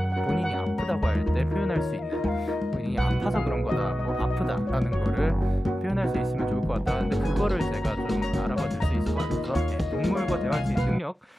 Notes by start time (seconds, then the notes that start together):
Already playing: F#2
0.04 F#5
0.12 F#5
0.16 C#4 F#4 A#4 F#5
0.26 F#2 C#4 F#4 A#4 F#5, high conga
0.44 A#4 F#5
0.54 C#4 F#4 A#4
0.66 high conga
0.78 F#2 C#5 A#5, low conga
0.91 high conga
1.02 D#2 D#5 A#5
1.15 D#4 F4 A#4, high conga
1.26 D#2 D#4 F4 A#4
1.40 low conga
1.51 D#4 F4 A#4
1.75 D#2 D#4 F4 A#4 C#5, low conga
1.99 D#5 F5
2.12 D#4 F4 A#4
2.24 D#2 D#4 F4 A#4 G#5, high conga
2.28 F5
2.48 D#4 F4 A#4 D#5
2.62 high conga
2.73 D#2, low conga
2.86 high conga
2.98 B1 B4 F#5
3.09 B3 D#4 F#4, high conga
3.21 B1 B3 D#4 F4
3.34 G#4 F5, low conga
3.46 B3 D#4 G#4
3.69 B1 B3 D#4 F#4 D#5, low conga
3.77 D#5
3.85 D#5
3.92 D#5
3.99 D#5
4.08 B3 D#4 F#4 D#5
4.15 B3 D#5
4.19 B1 D#4 F#4
4.30 F#4 D#5
4.44 B3 D#4 F#4
4.57 high conga
4.67 B1 F4 C#5
4.82 high conga
4.92 F#1 F#4 C#5
5.06 A#3 C#4 F#4, high conga
5.17 F#1 A#3 C#4 F#4
5.30 low conga
5.41 A#3 C#4 F#4
5.65 F#2 A#3 C#4 F#4, high conga, low conga
5.90 B1
6.03 B3 D#4 F#4
6.14 B1 B3 D#4 F#4, high conga
6.38 G#1 B3 D#4 F#4
6.51 high conga
6.63 F#1, low conga
6.76 high conga
6.86 F#1 A#4 F#5, kick, closed hi-hat
7.00 A#3 C#4 F#4, high conga
7.11 F#1 A#3 C#4 G#4, cross-stick, closed hi-hat
7.23 B4 G#5, closed hi-hat, low conga
7.35 A#3 C#4 F#4, kick, closed hi-hat
7.49 cross-stick
7.60 F#1 A#3 C#4 F#4 C#5 A#5, closed hi-hat, low conga
7.68 A#5
7.73 A#5, closed hi-hat
7.82 A#5, kick, closed hi-hat
7.90 A#5
7.97 A#3 C#4 F#4 A#5
8.05 F#1 A#3 A#5, cross-stick, closed hi-hat, high conga
8.10 C#4 F#4
8.22 C#5 A#5, closed hi-hat
8.33 A#3 C#4 F#4, kick, closed hi-hat
8.46 high conga
8.56 F#1 C#5 F5, cross-stick, closed hi-hat, low conga
8.70 closed hi-hat, high conga
8.80 D#2 D#5 A#5, kick, closed hi-hat
8.94 A#3 D#4 F4, high conga
9.06 D#2 A#3 D#4 G#4, cross-stick, closed hi-hat
9.17 D#5 B5, cross-stick, closed hi-hat, low conga
9.30 A#3 D#4 F4 D#5, kick, closed hi-hat
9.44 cross-stick
9.54 D#2 A#3 D#4 F4 C#5 F5, closed hi-hat, low conga
9.68 closed hi-hat
9.79 D#5, kick, closed hi-hat
9.92 A#3 D#4 G#4
10.03 D#2 A#3 D#4 F4, cross-stick, closed hi-hat, high conga
10.15 C#5 F5, closed hi-hat
10.26 A#3 D#4 F4 D#5 F5, kick, closed hi-hat
10.42 high conga
10.51 C2 F5 G#5, cross-stick, closed hi-hat, low conga
10.66 closed hi-hat, high conga
10.75 B1 B4 F5, kick, closed hi-hat
10.88 B3 D#4 F#4, high conga